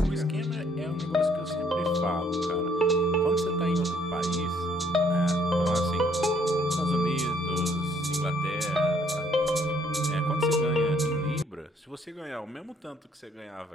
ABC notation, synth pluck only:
X:1
M:4/4
L:1/16
Q:"Swing 16ths" 1/4=126
K:Fmix
V:1 name="Synth pluck"
z8 z e3 z2 c c | z6 z A A z A4 z2 | z8 z e3 z2 c c | z2 c2 A6 z6 |
z8 z e3 z2 c c | z6 z B B z B4 z2 |]